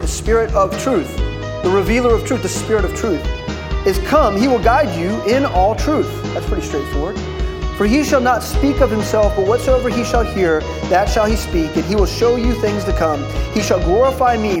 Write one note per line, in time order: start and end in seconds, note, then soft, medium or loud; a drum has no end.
0.00 0.22 D#2 medium
0.00 0.23 F4 medium
0.00 0.23 G#4 medium
0.00 0.26 A#4 soft
0.00 kick medium
0.00 closed hi-hat medium
0.05 0.25 D#4 soft
0.05 0.26 F4 soft
0.25 0.45 D#2 medium
0.25 0.72 F#3 medium
0.25 0.72 D#4 medium
0.25 0.48 D#4 medium
0.25 0.72 F4 medium
0.25 0.47 F#4 medium
0.25 0.72 A#4 medium
0.25 kick medium
0.25 closed hi-hat medium
0.49 0.68 D#2 medium
0.49 0.71 D#4 medium
0.49 0.72 F#4 medium
0.49 kick medium
0.49 snare soft
0.49 closed hi-hat medium
0.72 0.90 D#2 medium
0.72 0.95 D#3 medium
0.72 0.95 F#3 medium
0.72 0.95 A#3 medium
0.72 0.95 D#4 medium
0.72 0.95 F4 medium
0.72 0.94 F4 medium
0.72 0.92 A#4 medium
0.72 0.96 D#5 loud
0.72 snare loud
0.72 closed hi-hat loud
0.93 1.13 D#2 medium
0.93 1.17 D#4 soft
0.93 1.18 D#4 soft
0.93 1.18 F4 soft
0.93 1.18 F#4 medium
0.93 1.17 A#4 soft
0.93 1.19 C#5 medium
0.93 open hi-hat medium
1.17 1.56 G#1 loud
1.17 1.40 G#2 medium
1.17 1.41 D#3 medium
1.17 1.41 F#3 medium
1.17 2.75 B3 medium
1.17 1.41 B3 medium
1.17 1.41 D#4 medium
1.17 1.40 D#4 medium
1.17 2.75 F#4 medium
1.17 2.76 G#4 medium
1.17 1.41 G#4 medium
1.17 1.38 G#4 medium
1.17 1.42 B4 medium
1.17 kick loud
1.17 closed hi-hat medium
1.39 1.62 F#3 soft
1.39 1.63 B3 soft
1.39 1.63 D#4 soft
1.39 1.63 G#4 soft
1.39 1.64 G#4 medium
1.39 1.64 B4 medium
1.39 1.63 D#5 loud
1.39 closed hi-hat medium
1.62 1.87 G#1 loud
1.62 1.86 G#2 medium
1.62 1.86 D#3 medium
1.62 1.87 F#3 medium
1.62 1.87 B3 medium
1.62 1.85 D#4 medium
1.62 2.07 F#4 medium
1.62 1.85 G#4 medium
1.62 2.10 B4 medium
1.62 2.07 A#5 medium
1.62 snare loud
1.62 closed hi-hat medium
1.86 2.06 A#1 medium
1.86 2.07 F#3 soft
1.86 2.08 B3 soft
1.86 2.10 D#4 soft
1.86 2.09 G#4 soft
1.86 kick medium
1.86 closed hi-hat medium
2.08 2.29 G#1 loud
2.08 2.55 F#3 medium
2.08 2.55 B3 medium
2.08 2.33 D#4 medium
2.08 2.57 D#4 medium
2.08 2.31 G#4 medium
2.08 2.33 G#4 medium
2.08 2.56 G#4 medium
2.08 kick medium
2.08 closed hi-hat medium
2.32 2.51 G#1 medium
2.32 2.54 F4 medium
2.32 2.55 G#4 medium
2.32 2.56 A#4 loud
2.32 closed hi-hat medium
2.55 2.74 G#1 medium
2.55 2.79 G#2 medium
2.55 2.79 D#3 medium
2.55 2.79 F#3 medium
2.55 2.78 B3 medium
2.55 2.79 B3 medium
2.55 2.79 D#4 medium
2.55 2.79 F4 medium
2.55 2.80 G#4 medium
2.55 2.78 G#4 medium
2.55 snare loud
2.55 closed hi-hat loud
2.78 3.35 D#2 medium
2.78 3.01 A#3 soft
2.78 4.59 D#4 medium
2.78 3.01 D#4 medium
2.78 3.01 D#4 soft
2.78 4.59 F4 soft
2.78 3.00 G4 medium
2.78 3.02 G4 medium
2.78 4.60 G4 medium
2.78 3.02 G4 soft
2.78 3.02 D#5 medium
2.78 kick loud
2.78 closed hi-hat medium
3.01 3.25 D#3 medium
3.01 3.25 F3 medium
3.01 3.25 A#3 medium
3.01 3.25 D#4 medium
3.01 3.25 G4 medium
3.01 3.24 G4 medium
3.01 3.25 A#4 loud
3.01 3.23 D#5 medium
3.01 closed hi-hat medium
3.24 3.47 A#3 soft
3.24 3.47 D#4 soft
3.24 3.48 G4 soft
3.24 3.48 G#4 medium
3.24 3.48 B4 medium
3.24 3.46 B4 medium
3.24 3.48 D#5 soft
3.24 kick medium
3.24 closed hi-hat medium
3.47 3.66 D#2 loud
3.47 3.71 D#3 medium
3.47 3.71 F3 medium
3.47 3.71 A#3 medium
3.47 3.70 D#4 medium
3.47 3.92 G4 medium
3.47 3.69 G4 medium
3.47 3.91 A#4 medium
3.47 3.72 A#4 medium
3.47 3.69 D#5 medium
3.47 snare loud
3.47 closed hi-hat medium
3.70 3.90 D#2 medium
3.70 3.92 A#3 soft
3.70 3.94 D#4 soft
3.70 3.94 G4 soft
3.70 3.93 G4 medium
3.70 3.93 D#5 soft
3.70 kick medium
3.70 closed hi-hat medium
3.94 4.13 D#2 medium
3.94 4.39 A#3 medium
3.94 4.17 D#4 medium
3.94 4.40 D#4 medium
3.94 4.17 F4 medium
3.94 4.16 G4 medium
3.94 4.40 G4 medium
3.94 4.41 D#5 medium
3.94 kick medium
3.94 closed hi-hat medium
4.17 4.36 D#2 medium
4.17 4.40 D#4 medium
4.17 4.40 G4 medium
4.17 4.41 G4 medium
4.17 kick medium
4.17 closed hi-hat medium
4.40 4.59 D#2 medium
4.40 4.63 D#3 medium
4.40 4.63 F3 medium
4.40 4.63 A#3 medium
4.40 4.63 A#3 soft
4.40 4.62 D#4 medium
4.40 4.63 F4 medium
4.40 4.63 G4 medium
4.40 4.64 A#4 medium
4.40 4.62 D#5 medium
4.40 snare loud
4.40 closed hi-hat loud
4.63 5.20 G#1 medium
4.63 4.85 F#3 soft
4.63 6.43 B3 medium
4.63 4.86 B3 soft
4.63 4.86 D#4 soft
4.63 6.43 F#4 medium
4.63 4.86 F#4 medium
4.63 6.44 G#4 medium
4.63 4.86 B4 soft
4.63 4.88 B4 medium
4.63 kick medium
4.63 closed hi-hat medium
4.86 5.09 G#2 medium
4.86 5.09 D#3 medium
4.86 5.09 F#3 medium
4.86 5.10 B3 medium
4.86 5.10 D#4 medium
4.86 5.09 D#4 medium
4.86 5.09 G#4 medium
4.86 5.08 B4 medium
4.86 5.09 C#5 medium
4.86 closed hi-hat medium
5.09 5.32 F#3 soft
5.09 5.32 B3 soft
5.09 5.33 D#4 soft
5.09 5.32 G#4 medium
5.09 5.32 B4 soft
5.09 5.32 B4 medium
5.09 5.33 D#5 loud
5.09 closed hi-hat medium
5.32 5.51 G#1 loud
5.32 5.55 G#2 medium
5.32 5.55 D#3 medium
5.32 5.55 F#3 medium
5.32 5.56 B3 medium
5.32 5.55 D#4 medium
5.32 5.76 F#4 medium
5.32 5.76 A#4 medium
5.32 5.56 B4 medium
5.32 5.55 B4 medium
5.32 snare loud
5.32 closed hi-hat medium
5.55 5.74 G#1 medium
5.55 5.77 F#3 soft
5.55 5.78 B3 soft
5.55 5.79 D#4 soft
5.55 5.62 A#4 medium
5.55 5.79 B4 soft
5.55 kick medium
5.55 closed hi-hat medium
5.78 5.97 G#1 medium
5.78 6.25 F#3 medium
5.78 6.25 B3 medium
5.78 6.02 D#4 medium
5.78 6.26 D#4 medium
5.78 6.01 G#4 medium
5.78 6.74 G#4 medium
5.78 6.26 B4 medium
5.78 kick medium
5.78 closed hi-hat loud
6.01 6.20 G#1 medium
6.01 6.24 F4 medium
6.01 6.25 G#4 medium
6.01 snare soft
6.01 closed hi-hat medium
6.24 6.43 G#1 medium
6.24 6.48 G#2 medium
6.24 6.48 D#3 medium
6.24 6.48 F#3 medium
6.24 6.47 B3 medium
6.24 6.48 B3 medium
6.24 6.48 D#4 medium
6.24 6.48 F4 medium
6.24 6.47 B4 medium
6.24 snare loud
6.24 closed hi-hat medium
6.47 7.04 D#2 medium
6.47 8.28 D#4 medium
6.47 6.71 D#4 soft
6.47 6.70 D#4 soft
6.47 6.71 F4 soft
6.47 6.70 F#4 medium
6.47 8.28 F#4 medium
6.47 6.70 A#4 medium
6.47 8.28 F5 medium
6.47 kick medium
6.47 closed hi-hat medium
6.70 6.93 D#3 medium
6.70 6.93 F#3 medium
6.70 6.94 D#4 medium
6.70 6.93 F4 medium
6.70 7.62 F#4 medium
6.70 6.93 F#4 medium
6.70 6.92 A#4 medium
6.70 closed hi-hat medium
6.93 7.16 D#4 soft
6.93 7.16 F4 soft
6.93 7.17 F#4 medium
6.93 7.16 A#4 soft
6.93 7.17 A#4 medium
6.93 kick medium
6.93 closed hi-hat medium
7.16 7.35 D#2 medium
7.16 7.39 D#3 medium
7.16 7.39 F#3 medium
7.16 7.40 D#4 medium
7.16 7.39 F4 medium
7.16 7.60 G#4 medium
7.16 7.38 A#4 medium
7.16 7.60 F5 medium
7.16 snare loud
7.16 closed hi-hat loud
7.39 7.58 D#2 medium
7.39 7.62 D#4 soft
7.39 7.63 F4 soft
7.39 7.62 A#4 medium
7.39 kick loud
7.39 closed hi-hat medium
7.61 7.81 D#2 medium
7.61 8.08 F#3 medium
7.61 8.09 D#4 medium
7.61 7.85 D#4 medium
7.61 7.84 F#4 medium
7.61 8.28 F#4 medium
7.61 8.09 A#4 medium
7.61 kick medium
7.61 closed hi-hat medium
7.85 8.04 D#2 medium
7.85 8.09 D#4 medium
7.85 8.09 F#4 medium
7.85 kick medium
7.85 closed hi-hat medium
8.08 8.27 D#2 medium
8.08 8.31 D#3 medium
8.08 8.31 F#3 medium
8.08 8.32 A#3 medium
8.08 8.32 D#4 medium
8.08 8.32 F4 medium
8.08 8.31 F4 medium
8.08 8.30 A#4 medium
8.08 snare loud
8.08 closed hi-hat medium
8.31 8.50 D#2 loud
8.31 8.55 D#4 soft
8.31 8.55 F4 soft
8.31 8.54 F#4 medium
8.31 8.54 A#4 medium
8.31 open hi-hat medium
8.53 8.73 G#1 loud
8.53 8.77 G#2 medium
8.53 8.77 D#3 medium
8.53 8.78 F#3 medium
8.53 10.12 B3 medium
8.53 8.78 B3 medium
8.53 8.78 D#4 medium
8.53 8.77 D#4 medium
8.53 10.12 F#4 medium
8.53 8.77 G#4 loud
8.53 10.12 G#4 medium
8.53 9.02 G#4 medium
8.53 8.75 B4 medium
8.53 kick loud
8.53 crash medium
8.76 8.96 G#1 medium
8.76 8.99 F#3 soft
8.76 9.00 B3 soft
8.76 9.01 D#4 soft
8.76 9.01 G#4 medium
8.76 9.00 B4 soft
8.76 9.00 B4 medium
8.76 kick medium
8.76 hi-hat pedal medium
8.76 open hi-hat medium
9.00 9.20 G#1 loud
9.00 9.23 G#2 medium
9.00 9.23 D#3 medium
9.00 9.23 F#3 medium
9.00 9.23 B3 medium
9.00 9.23 D#4 medium
9.00 9.44 F#4 medium
9.00 9.44 A#4 medium
9.00 9.22 B4 medium
9.00 9.47 D#5 medium
9.00 snare loud
9.00 hi-hat pedal medium
9.00 open hi-hat medium
9.22 9.42 F#1 medium
9.22 9.45 F#3 soft
9.22 9.46 B3 soft
9.22 9.46 B4 soft
9.22 kick loud
9.22 hi-hat pedal medium
9.22 open hi-hat medium
9.45 9.65 G#1 loud
9.45 9.69 F#3 medium
9.45 9.70 B3 medium
9.45 9.70 D#4 medium
9.45 9.69 D#4 medium
9.45 9.68 G#4 medium
9.45 9.69 C#5 loud
9.45 hi-hat pedal medium
9.45 open hi-hat medium
9.50 9.68 B4 medium
9.68 9.93 B1 medium
9.68 9.92 F#3 soft
9.68 9.93 B3 soft
9.68 9.93 D#4 soft
9.68 9.91 F4 medium
9.68 9.92 G#4 medium
9.68 9.92 B4 medium
9.68 9.91 C#5 loud
9.68 kick medium
9.68 snare soft
9.68 hi-hat pedal medium
9.68 open hi-hat medium
9.91 10.11 G#1 medium
9.91 10.15 G#2 medium
9.91 10.15 D#3 medium
9.91 10.16 F#3 medium
9.91 10.15 B3 medium
9.91 10.16 B3 medium
9.91 10.15 D#4 medium
9.91 10.15 F4 medium
9.91 10.14 B4 medium
9.91 10.39 D#5 loud
9.91 snare loud
9.91 hi-hat pedal medium
9.91 open hi-hat loud
10.14 10.53 D#2 medium
10.14 10.84 D#3 medium
10.14 10.62 F3 medium
10.14 10.62 A#3 medium
10.14 11.50 D#4 medium
10.14 10.62 D#4 medium
10.14 10.38 D#4 medium
10.14 11.50 F4 medium
10.14 10.37 G4 medium
10.14 11.50 G4 medium
10.14 10.61 G4 medium
10.14 10.60 D#5 medium
10.14 kick loud
10.14 hi-hat pedal medium
10.14 open hi-hat medium
10.37 10.61 D#4 medium
10.37 10.61 G4 medium
10.37 10.44 F5 loud
10.37 hi-hat pedal medium
10.37 open hi-hat medium
10.60 10.79 D#2 medium
10.60 10.84 A#3 soft
10.60 10.84 D#4 soft
10.60 10.84 G4 soft
10.60 10.84 G#4 medium
10.60 10.84 B4 medium
10.60 11.08 C#5 loud
10.60 10.84 D#5 medium
10.60 hi-hat pedal medium
10.60 open hi-hat medium
10.83 11.03 D#2 loud
10.83 11.07 D#3 medium
10.83 11.07 F3 medium
10.83 11.07 A#3 medium
10.83 11.07 D#4 medium
10.83 11.27 G4 medium
10.83 11.06 G4 medium
10.83 11.27 A#4 medium
10.83 11.05 D#5 medium
10.83 snare loud
10.83 hi-hat pedal medium
10.83 open hi-hat loud
11.06 11.26 D#2 medium
11.06 11.28 A#3 soft
11.06 11.28 D#4 soft
11.06 11.30 G4 soft
11.06 11.30 B4 medium
11.06 11.30 D#5 medium
11.06 kick medium
11.06 hi-hat pedal medium
11.06 open hi-hat medium
11.29 11.53 D#2 loud
11.29 11.52 A#3 medium
11.29 11.52 D#4 medium
11.29 11.53 D#4 medium
11.29 11.52 G4 medium
11.29 11.51 G4 medium
11.29 11.73 A#4 medium
11.29 11.50 D#5 medium
11.29 kick medium
11.29 hi-hat pedal medium
11.29 open hi-hat loud
11.51 11.72 F2 loud
11.51 11.75 A#3 soft
11.51 11.99 D#4 medium
11.51 11.75 D#4 medium
11.51 11.76 D#4 medium
11.51 11.99 F4 soft
11.51 11.76 G4 medium
11.51 11.99 G4 medium
11.51 11.75 D#5 medium
11.51 kick medium
11.51 hi-hat pedal medium
11.51 open hi-hat medium
11.75 11.95 D#2 loud
11.75 11.97 D#3 medium
11.75 11.98 F3 medium
11.75 11.98 A#3 medium
11.75 11.99 A#3 medium
11.75 11.96 D#4 medium
11.75 11.99 F4 medium
11.75 11.96 G4 medium
11.75 11.96 D#5 medium
11.75 snare loud
11.75 hi-hat pedal medium
11.75 open hi-hat loud
11.96 12.36 G#1 loud
11.96 12.45 G#2 medium
11.96 12.65 D#3 medium
11.96 12.46 F#3 medium
11.96 12.43 B3 medium
11.96 13.79 B3 medium
11.96 12.44 D#4 medium
11.96 12.22 D#4 medium
11.96 13.79 F#4 medium
11.96 13.79 G#4 medium
11.96 12.41 B4 medium
11.96 kick loud
11.96 hi-hat pedal medium
11.96 open hi-hat medium
12.21 12.45 D#4 medium
12.21 12.69 G#4 medium
12.21 12.45 G#4 medium
12.21 hi-hat pedal medium
12.21 open hi-hat medium
12.43 12.63 G#1 medium
12.43 12.65 F#3 soft
12.43 12.65 B3 soft
12.43 12.66 D#4 soft
12.43 12.68 G#4 medium
12.43 12.66 B4 soft
12.43 12.67 B4 medium
12.43 kick loud
12.43 hi-hat pedal medium
12.43 open hi-hat medium
12.65 12.86 G#1 medium
12.65 12.89 G#2 medium
12.65 12.89 D#3 medium
12.65 12.90 F#3 medium
12.65 12.89 B3 medium
12.65 12.88 D#4 medium
12.65 13.11 F#4 medium
12.65 13.10 A#4 medium
12.65 12.87 B4 medium
12.65 13.14 D#5 loud
12.65 snare loud
12.65 hi-hat pedal medium
12.65 open hi-hat medium
12.88 13.09 G#1 medium
12.88 13.11 F#3 soft
12.88 13.13 B3 soft
12.88 13.13 D#4 medium
12.88 13.12 B4 medium
12.88 kick loud
12.88 hi-hat pedal medium
12.88 open hi-hat medium
13.12 13.32 G#1 loud
13.12 13.36 F#3 medium
13.12 13.35 B3 medium
13.12 13.37 D#4 medium
13.12 13.34 D#4 medium
13.12 13.35 G#4 medium
13.12 13.33 B4 medium
13.12 13.35 C#5 medium
13.12 hi-hat pedal medium
13.12 open hi-hat medium
13.34 13.55 A#1 medium
13.34 13.58 F#3 soft
13.34 13.58 B3 soft
13.34 13.58 D#4 medium
13.34 13.58 F4 medium
13.34 13.59 G#4 medium
13.34 13.58 B4 medium
13.34 13.58 C#5 loud
13.34 kick medium
13.34 snare soft
13.34 hi-hat pedal medium
13.34 open hi-hat medium
13.58 13.78 G#1 medium
13.58 13.82 G#2 medium
13.58 13.81 D#3 medium
13.58 13.80 F#3 medium
13.58 13.81 B3 medium
13.58 13.82 B3 medium
13.58 13.80 D#4 medium
13.58 13.82 F4 medium
13.58 13.79 B4 medium
13.58 14.06 D#5 medium
13.58 snare loud
13.58 hi-hat pedal medium
13.58 open hi-hat loud
13.80 14.20 D#2 loud
13.80 14.31 D#3 soft
13.80 14.31 F#3 medium
13.80 14.29 D#4 medium
13.80 14.56 D#4 medium
13.80 14.04 D#4 medium
13.80 14.27 F4 medium
13.80 14.56 F4 medium
13.80 14.56 F#4 medium
13.80 14.03 F#4 medium
13.80 14.25 A#4 medium
13.80 kick medium
13.80 hi-hat pedal medium
13.80 open hi-hat medium
14.04 14.28 D#4 medium
14.04 14.27 F#4 medium
14.04 14.10 F5 loud
14.04 hi-hat pedal medium
14.04 open hi-hat medium
14.27 14.46 D#2 medium
14.27 14.50 D#4 soft
14.27 14.50 F4 soft
14.27 14.51 F#4 medium
14.27 14.50 A#4 medium
14.27 14.56 C#5 loud
14.27 hi-hat pedal medium
14.27 open hi-hat medium
14.49 14.56 D#2 loud
14.49 14.56 D#3 medium
14.49 14.56 F#3 medium
14.49 14.56 D#4 medium
14.49 14.56 F4 medium
14.49 14.56 G#4 medium
14.49 14.56 A#4 medium
14.49 snare loud
14.49 hi-hat pedal medium
14.49 open hi-hat loud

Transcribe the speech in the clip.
The Spirit of truth, the revealer of truth, the Spirit of truth, is come, he will guide you in all truth. That's pretty straightforward. For he shall not speak of himself, but whatsoever he shall hear, that shall he speak, and he will show you things to come. He shall glorify me,